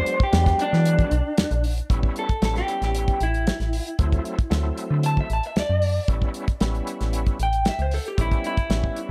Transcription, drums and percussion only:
0.06 closed hi-hat medium
0.20 kick medium
0.33 snare loud
0.33 closed hi-hat medium
0.46 kick medium
0.46 snare soft
0.46 closed hi-hat soft
0.59 closed hi-hat medium
0.73 snare soft
0.85 closed hi-hat medium
0.99 kick medium
0.99 closed hi-hat soft
1.11 closed hi-hat medium
1.38 snare loud
1.38 closed hi-hat medium
1.51 closed hi-hat soft
1.64 open hi-hat medium
1.78 closed hi-hat soft
1.90 kick medium
1.90 closed hi-hat medium
2.03 kick medium
2.16 closed hi-hat medium
2.29 kick medium
2.29 closed hi-hat soft
2.42 snare loud
2.42 closed hi-hat medium
2.56 snare soft
2.56 closed hi-hat soft
2.68 closed hi-hat medium
2.82 snare soft
2.82 closed hi-hat soft
2.95 closed hi-hat medium
3.08 kick medium
3.08 closed hi-hat soft
3.20 closed hi-hat medium
3.34 closed hi-hat soft
3.47 snare loud
3.47 closed hi-hat medium
3.60 snare soft
3.60 closed hi-hat soft
3.73 open hi-hat medium
3.87 closed hi-hat soft
3.99 kick loud
3.99 closed hi-hat medium
4.12 kick medium
4.12 closed hi-hat soft
4.25 closed hi-hat medium
4.39 kick medium
4.39 closed hi-hat soft
4.51 snare loud
4.51 closed hi-hat medium
4.77 closed hi-hat medium
5.03 closed hi-hat medium
5.17 kick medium
5.30 closed hi-hat soft
5.43 closed hi-hat soft
5.56 snare loud
5.56 closed hi-hat medium
5.82 open hi-hat medium
6.08 kick loud
6.08 closed hi-hat medium
6.22 kick medium
6.34 closed hi-hat medium
6.48 kick medium
6.48 closed hi-hat soft
6.60 snare loud
6.60 closed hi-hat medium
6.75 closed hi-hat soft
6.87 closed hi-hat medium
7.01 snare soft
7.01 closed hi-hat soft
7.13 closed hi-hat medium
7.26 kick medium
7.26 closed hi-hat soft
7.39 closed hi-hat medium
7.53 closed hi-hat soft
7.65 snare loud
7.65 closed hi-hat medium
7.79 closed hi-hat soft
7.91 open hi-hat medium
8.05 closed hi-hat soft
8.18 kick loud
8.18 closed hi-hat medium
8.32 kick medium
8.32 closed hi-hat soft
8.44 closed hi-hat medium
8.57 kick medium
8.57 closed hi-hat soft
8.70 snare loud
8.70 closed hi-hat medium
8.84 kick medium
8.96 closed hi-hat medium

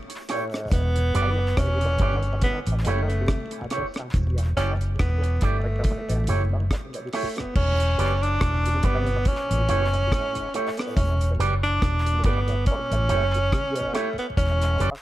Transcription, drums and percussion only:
0.10 closed hi-hat medium
0.29 cross-stick medium
0.29 closed hi-hat medium
0.54 cross-stick medium
0.71 kick loud
0.71 closed hi-hat medium
0.96 closed hi-hat medium
1.15 closed hi-hat medium
1.57 kick loud
1.57 cross-stick loud
1.57 closed hi-hat medium
1.81 closed hi-hat soft
1.99 kick medium
1.99 closed hi-hat medium
2.23 closed hi-hat soft
2.42 kick loud
2.42 closed hi-hat medium
2.66 closed hi-hat medium
2.85 closed hi-hat medium
3.10 closed hi-hat soft
3.28 kick loud
3.28 cross-stick loud
3.28 closed hi-hat medium
3.51 closed hi-hat medium
3.70 cross-stick medium
3.70 closed hi-hat medium
3.94 cross-stick medium
3.94 closed hi-hat soft
4.14 kick loud
4.14 closed hi-hat medium
4.38 closed hi-hat medium
4.57 closed hi-hat medium
4.81 closed hi-hat soft
4.99 kick loud
4.99 cross-stick loud
4.99 closed hi-hat medium
5.24 closed hi-hat soft
5.41 kick medium
5.41 closed hi-hat medium
5.84 kick loud
5.84 closed hi-hat medium
6.09 closed hi-hat medium
6.27 closed hi-hat medium
6.71 kick loud
6.71 cross-stick loud
6.71 closed hi-hat medium
6.94 closed hi-hat medium
7.13 cross-stick medium
7.13 open hi-hat medium
7.36 cross-stick medium
7.36 closed hi-hat soft
7.55 kick loud
7.55 crash medium
7.80 closed hi-hat medium
7.99 closed hi-hat medium
8.23 closed hi-hat soft
8.41 kick loud
8.41 cross-stick loud
8.41 closed hi-hat medium
8.65 closed hi-hat medium
8.83 kick medium
8.83 closed hi-hat medium
9.06 closed hi-hat soft
9.25 kick loud
9.25 closed hi-hat medium
9.51 closed hi-hat medium
9.69 closed hi-hat medium
9.94 closed hi-hat soft
10.12 kick loud
10.12 cross-stick loud
10.12 closed hi-hat medium
10.35 closed hi-hat medium
10.54 closed hi-hat medium
10.77 cross-stick medium
10.77 closed hi-hat soft
10.97 kick loud
10.97 closed hi-hat loud
11.21 closed hi-hat medium
11.40 closed hi-hat medium
11.64 closed hi-hat soft
11.82 kick loud
11.82 cross-stick loud
11.82 closed hi-hat medium
12.06 closed hi-hat medium
12.23 kick loud
12.23 closed hi-hat medium
12.48 closed hi-hat soft
12.66 kick loud
12.66 closed hi-hat medium
12.92 closed hi-hat medium
13.09 closed hi-hat medium
13.34 closed hi-hat soft
13.52 kick loud
13.52 cross-stick loud
13.52 closed hi-hat medium
13.76 closed hi-hat medium
13.95 cross-stick medium
13.95 closed hi-hat medium
14.18 closed hi-hat soft
14.37 kick loud
14.37 closed hi-hat medium
14.62 closed hi-hat medium
14.80 closed hi-hat medium

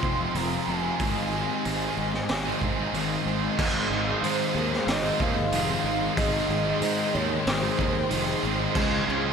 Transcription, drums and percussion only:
0.03 kick medium
0.35 open hi-hat medium
0.99 kick loud
0.99 open hi-hat medium
1.65 open hi-hat medium
2.14 snare soft
2.29 snare loud
2.29 open hi-hat medium
2.62 kick medium
2.94 open hi-hat medium
3.59 kick loud
3.59 crash loud
4.24 open hi-hat medium
4.73 snare soft
4.88 snare loud
4.88 open hi-hat medium
5.20 kick medium
5.52 open hi-hat medium
6.17 kick loud
6.17 open hi-hat medium
6.82 open hi-hat medium
7.47 snare loud
7.47 open hi-hat medium
7.79 kick medium
8.11 open hi-hat medium
8.75 kick loud
8.75 crash loud

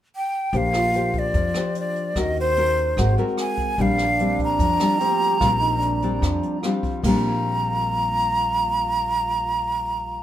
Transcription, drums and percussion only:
0.53 kick soft
0.53 closed hi-hat soft
0.73 cross-stick medium
0.73 closed hi-hat soft
0.93 closed hi-hat soft
1.13 kick medium
1.13 closed hi-hat soft
1.34 kick medium
1.34 closed hi-hat soft
1.54 cross-stick medium
1.54 closed hi-hat soft
1.75 closed hi-hat soft
1.96 closed hi-hat soft
2.16 kick soft
2.16 cross-stick medium
2.16 closed hi-hat soft
2.36 closed hi-hat soft
2.56 closed hi-hat soft
2.77 closed hi-hat soft
2.97 kick medium
2.97 cross-stick medium
2.97 closed hi-hat soft
3.18 closed hi-hat soft
3.37 cross-stick medium
3.37 closed hi-hat soft
3.58 kick medium
3.58 closed hi-hat soft
3.78 kick medium
3.78 closed hi-hat soft
3.98 cross-stick medium
3.98 closed hi-hat soft
4.19 closed hi-hat soft
4.39 kick medium
4.39 closed hi-hat soft
4.59 kick medium
4.59 closed hi-hat soft
4.80 cross-stick medium
4.80 closed hi-hat soft
5.00 closed hi-hat soft
5.21 closed hi-hat soft
5.41 kick medium
5.41 cross-stick medium
5.41 closed hi-hat soft
5.61 closed hi-hat soft
5.82 closed hi-hat soft
6.02 closed hi-hat soft
6.22 kick medium
6.22 cross-stick medium
6.22 closed hi-hat soft
6.43 closed hi-hat soft
6.63 cross-stick medium
6.63 closed hi-hat soft
6.83 kick medium
6.83 closed hi-hat soft
7.04 kick medium
7.04 crash medium

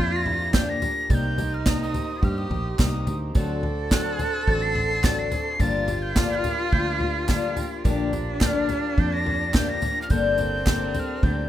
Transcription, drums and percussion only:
0.26 floor tom medium
0.54 kick loud
0.54 snare loud
0.54 clap loud
0.54 floor tom medium
0.54 tambourine medium
0.82 floor tom loud
0.82 tambourine medium
1.10 kick loud
1.10 floor tom medium
1.10 tambourine medium
1.38 floor tom medium
1.38 tambourine medium
1.66 kick loud
1.66 snare loud
1.66 clap loud
1.66 floor tom medium
1.66 tambourine medium
1.94 floor tom medium
1.94 tambourine medium
2.23 kick loud
2.23 floor tom medium
2.23 tambourine soft
2.51 floor tom medium
2.79 kick loud
2.79 snare loud
2.79 clap medium
2.79 floor tom loud
2.79 tambourine medium
3.07 floor tom medium
3.07 tambourine medium
3.35 kick loud
3.35 floor tom loud
3.35 tambourine medium
3.63 floor tom medium
3.91 kick loud
3.91 snare loud
3.91 clap loud
3.91 floor tom medium
3.91 tambourine medium
4.19 floor tom medium
4.19 tambourine medium
4.47 kick loud
4.47 floor tom medium
4.75 floor tom medium
5.04 kick loud
5.04 snare loud
5.04 clap loud
5.04 floor tom loud
5.04 tambourine medium
5.32 floor tom loud
5.32 tambourine medium
5.60 kick loud
5.60 floor tom medium
5.60 tambourine medium
5.88 floor tom medium
5.88 tambourine medium
6.16 kick loud
6.16 snare loud
6.16 clap loud
6.16 floor tom medium
6.16 tambourine loud
6.44 floor tom medium
6.44 tambourine medium
6.72 kick loud
6.72 floor tom medium
7.01 floor tom medium
7.28 kick loud
7.28 snare loud
7.28 clap loud
7.28 floor tom medium
7.28 tambourine loud
7.57 floor tom medium
7.57 tambourine medium
7.85 kick loud
7.85 floor tom loud
7.85 tambourine medium
8.13 floor tom medium
8.13 tambourine medium
8.41 kick loud
8.41 snare loud
8.41 clap loud
8.41 floor tom medium
8.41 tambourine loud
8.69 floor tom medium
8.69 tambourine medium
8.98 kick loud
8.98 floor tom medium
9.26 floor tom medium
9.54 kick loud
9.54 snare loud
9.54 clap loud
9.54 floor tom loud
9.54 tambourine loud
9.82 floor tom loud
9.82 tambourine medium
10.10 kick loud
10.10 floor tom medium
10.10 tambourine medium
10.38 floor tom medium
10.38 tambourine medium
10.66 kick loud
10.66 snare loud
10.66 clap loud
10.66 floor tom loud
10.66 tambourine loud
10.94 floor tom loud
10.94 tambourine medium
11.23 kick loud
11.23 floor tom medium
11.23 tambourine soft

